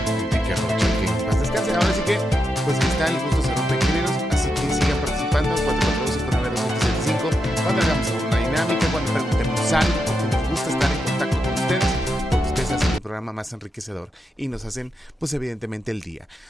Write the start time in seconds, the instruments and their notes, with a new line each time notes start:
Already playing: analog polysynth A3 C4 E4 C5, violin section E4 E5, analog synth pad A4 C5 E5 C6, impact
0.07 analog synth bass A2, synth arpeggio sound A3, open hi-hat, cabasa
0.19 synth arpeggio sound E4, closed hi-hat, cabasa
0.32 analog synth bass A1, analog polysynth A3 C4 E4 C5, synth arpeggio sound E4, violin section E4 E5, kick, closed hi-hat, cabasa
0.44 synth arpeggio sound C5, closed hi-hat, cabasa
0.57 analog synth bass A2, synth arpeggio sound A3, clap, open hi-hat, high tom, cabasa
0.69 analog synth bass A2, analog polysynth A3 C4 E4 C5, violin section E4 E5, synth arpeggio sound E4, closed hi-hat, cabasa
0.82 analog synth bass A1, synth arpeggio sound E4, kick, snare, clap, closed hi-hat, cabasa
0.94 synth arpeggio sound C5, closed hi-hat, cabasa
1.07 analog synth bass A2, synth arpeggio sound A3, violin section C4 C5, open hi-hat, cabasa
1.19 synth arpeggio sound E4, closed hi-hat, cabasa
1.32 analog synth bass A1, synth arpeggio sound E4, kick, closed hi-hat, cabasa
1.44 violin section D4 D5, synth arpeggio sound C5, closed hi-hat, high tom, cabasa
1.57 analog synth bass A2, analog polysynth A3 C4 E4 C5, synth arpeggio sound A3, open hi-hat, cabasa
1.69 analog synth bass A2, synth arpeggio sound E4, closed hi-hat, cabasa
1.82 analog synth bass A1, synth arpeggio sound E4, kick, snare, clap, closed hi-hat, cabasa
1.94 synth arpeggio sound C5, closed hi-hat, cabasa
2.07 analog synth bass A2, synth arpeggio sound A3, open hi-hat, cabasa
2.19 synth arpeggio sound E4, closed hi-hat, cabasa
2.32 analog synth bass C2, analog polysynth G3 C4 E4 C5, synth arpeggio sound E4, analog synth pad G4 C6, violin section G4 G5, kick, closed hi-hat, cabasa
2.44 synth arpeggio sound C5, closed hi-hat, cabasa
2.57 analog synth bass C3, synth arpeggio sound G3, clap, open hi-hat, cabasa
2.69 analog synth bass C3, analog polysynth G3 C4 E4 C5, synth arpeggio sound E4, violin section G4 G5, closed hi-hat, cabasa
2.82 analog synth bass C2, synth arpeggio sound E4, kick, snare, clap, closed hi-hat, cabasa
2.94 synth arpeggio sound C5, closed hi-hat, cabasa
3.07 analog synth bass C3, synth arpeggio sound G3, violin section E4 E5, open hi-hat, cabasa
3.19 synth arpeggio sound E4, closed hi-hat, cabasa
3.32 analog synth bass C2, synth arpeggio sound E4, kick, closed hi-hat, cabasa
3.44 violin section G4 G5, synth arpeggio sound C5, snare, closed hi-hat, high tom, cabasa
3.57 analog synth bass C3, analog polysynth G3 C4 E4 C5, synth arpeggio sound G3, open hi-hat, cabasa
3.69 analog synth bass C3, synth arpeggio sound E4, closed hi-hat, high tom, cabasa
3.82 analog synth bass C2, synth arpeggio sound E4, kick, snare, clap, closed hi-hat, cabasa
3.94 synth arpeggio sound C5, closed hi-hat, high tom, cabasa
4.07 analog synth bass C3, synth arpeggio sound G3, open hi-hat, cabasa
4.19 synth arpeggio sound E4, closed hi-hat, cabasa
4.32 analog synth bass D2, analog polysynth F#3 A3 D4 A4, synth arpeggio sound D4, violin section F#4 F#5, analog synth pad A4 D5 F#5 D6, kick, closed hi-hat, cabasa
4.44 synth arpeggio sound A4, closed hi-hat, cabasa
4.57 analog synth bass D1, synth arpeggio sound F#3, clap, open hi-hat, high tom, cabasa
4.69 analog synth bass D1, analog polysynth F#3 A3 D4 A4, synth arpeggio sound D4, violin section F#4 F#5, closed hi-hat, cabasa
4.82 analog synth bass D2, synth arpeggio sound D4, kick, snare, clap, closed hi-hat, cabasa
4.94 synth arpeggio sound A4, closed hi-hat, cabasa
5.07 analog synth bass D1, synth arpeggio sound F#3, violin section F#4 F#5, open hi-hat, cabasa
5.19 synth arpeggio sound D4, closed hi-hat, cabasa
5.32 analog synth bass D2, synth arpeggio sound D4, kick, closed hi-hat, cabasa
5.44 violin section A4 A5, synth arpeggio sound A4, closed hi-hat, high tom, cabasa
5.57 analog synth bass D1, analog polysynth F#3 A3 D4 A4, synth arpeggio sound F#3, open hi-hat, cabasa
5.69 analog synth bass D1, synth arpeggio sound D4, closed hi-hat, cabasa
5.82 analog synth bass D2, synth arpeggio sound D4, kick, snare, clap, closed hi-hat, cabasa
5.94 synth arpeggio sound A4, closed hi-hat, cabasa
6.07 analog synth bass D1, synth arpeggio sound F#3, open hi-hat, cabasa
6.19 synth arpeggio sound D4, closed hi-hat, cabasa
6.32 analog synth bass A1, analog polysynth A3 C4 E4 C5, synth arpeggio sound E4, violin section F#4 F#5, analog synth pad C5 E5 C6, kick, closed hi-hat, cabasa
6.44 synth arpeggio sound C5, closed hi-hat, cabasa
6.57 analog synth bass A2, synth arpeggio sound A3, clap, open hi-hat, cabasa
6.69 analog synth bass A2, analog polysynth A3 C4 E4 C5, synth arpeggio sound E4, violin section F#4 F#5, closed hi-hat, cabasa
6.82 analog synth bass A1, synth arpeggio sound E4, kick, snare, clap, closed hi-hat, cabasa
6.94 synth arpeggio sound C5, closed hi-hat, cabasa
7.07 analog synth bass A2, synth arpeggio sound A3, violin section D4 D5, open hi-hat, cabasa
7.19 synth arpeggio sound E4, closed hi-hat, cabasa
7.32 analog synth bass A1, synth arpeggio sound E4, kick, closed hi-hat, cabasa
7.44 violin section E4 E5, synth arpeggio sound C5, snare, closed hi-hat, high tom, cabasa
7.57 analog synth bass A2, synth arpeggio sound A3, analog polysynth A3 C4 E4 C5, open hi-hat, cabasa
7.69 analog synth bass A2, synth arpeggio sound E4, closed hi-hat, high tom, cabasa
7.82 analog synth bass A1, synth arpeggio sound E4, kick, snare, clap, closed hi-hat, cabasa
7.94 synth arpeggio sound C5, closed hi-hat, high tom, cabasa
8.07 analog synth bass A2, synth arpeggio sound A3, open hi-hat, cabasa
8.19 synth arpeggio sound E4, closed hi-hat, cabasa
8.32 analog synth bass A1, analog polysynth A3 C4 E4 C5, synth arpeggio sound E4, violin section E4 E5, analog synth pad F#5, kick, closed hi-hat, cabasa
8.44 synth arpeggio sound C5, closed hi-hat, cabasa
8.57 analog synth bass A2, synth arpeggio sound A3, clap, open hi-hat, high tom, cabasa
8.69 analog synth bass A2, analog polysynth A3 C4 E4 C5, violin section E4 E5, synth arpeggio sound E4, closed hi-hat, cabasa
8.82 analog synth bass A1, synth arpeggio sound E4, kick, snare, clap, closed hi-hat, cabasa
8.94 synth arpeggio sound C5, closed hi-hat, cabasa
9.07 analog synth bass A2, synth arpeggio sound A3, violin section C4 C5, open hi-hat, cabasa
9.19 synth arpeggio sound E4, closed hi-hat, cabasa
9.32 analog synth bass A1, synth arpeggio sound E4, kick, closed hi-hat, cabasa
9.44 violin section D4 D5, synth arpeggio sound C5, closed hi-hat, high tom, cabasa
9.57 analog synth bass A2, analog polysynth A3 C4 E4 C5, synth arpeggio sound A3, open hi-hat, cabasa
9.69 analog synth bass A2, synth arpeggio sound E4, closed hi-hat, cabasa
9.82 analog synth bass A1, synth arpeggio sound E4, kick, snare, clap, closed hi-hat, cabasa
9.94 synth arpeggio sound C5, closed hi-hat, cabasa
10.07 analog synth bass A2, synth arpeggio sound A3, open hi-hat, cabasa
10.19 synth arpeggio sound E4, closed hi-hat, cabasa
10.32 analog synth bass C2, analog polysynth G3 C4 E4 C5, synth arpeggio sound E4, analog synth pad G4 E5, violin section G4 G5, kick, closed hi-hat, cabasa
10.44 synth arpeggio sound C5, closed hi-hat, cabasa
10.57 analog synth bass C3, synth arpeggio sound G3, clap, open hi-hat, cabasa
10.69 analog synth bass C3, analog polysynth G3 C4 E4 C5, synth arpeggio sound E4, violin section G4 G5, closed hi-hat, cabasa
10.82 analog synth bass C2, synth arpeggio sound E4, kick, snare, clap, closed hi-hat, cabasa
10.94 synth arpeggio sound C5, closed hi-hat, cabasa
11.07 analog synth bass C3, synth arpeggio sound G3, violin section E4 E5, open hi-hat, cabasa
11.19 synth arpeggio sound E4, closed hi-hat, cabasa
11.32 analog synth bass C2, synth arpeggio sound E4, kick, closed hi-hat, cabasa
11.44 violin section G4 G5, synth arpeggio sound C5, snare, closed hi-hat, high tom, cabasa
11.57 analog synth bass C3, analog polysynth G3 C4 E4 C5, synth arpeggio sound G3, open hi-hat, cabasa
11.69 analog synth bass C3, synth arpeggio sound E4, closed hi-hat, high tom, cabasa
11.82 analog synth bass C2, synth arpeggio sound E4, kick, snare, clap, closed hi-hat, cabasa
11.94 synth arpeggio sound C5, closed hi-hat, high tom, cabasa
12.07 analog synth bass C3, synth arpeggio sound G3, open hi-hat, cabasa
12.19 synth arpeggio sound E4, closed hi-hat, cabasa
12.32 analog synth bass D2, analog polysynth F#3 A3 D4 A4, synth arpeggio sound D4, violin section F#4 F#5, analog synth pad A4 D5 F#5 D6, kick, closed hi-hat, cabasa
12.44 synth arpeggio sound A4, closed hi-hat, cabasa
12.57 analog synth bass D1, synth arpeggio sound F#3, clap, open hi-hat, high tom, cabasa
12.69 analog synth bass D1, analog polysynth F#3 A3 D4 A4, synth arpeggio sound D4, violin section F#4 F#5, closed hi-hat, cabasa
12.82 analog synth bass D2, synth arpeggio sound D4, kick, snare, clap, closed hi-hat, cabasa
12.94 synth arpeggio sound A4, closed hi-hat, cabasa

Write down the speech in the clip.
Enrique Rocha, que en paz descanse. Ahora sí que, pues ahí está, el gusto se rompe en géneros, así que sigan participando al 442-592-1075, cuando hagamos alguna dinámica, cuando preguntemos algo, porque nos gusta estar en contacto con ustedes, porque ustedes hacen el programa más enriquecedor y nos hacen, pues evidentemente, el día.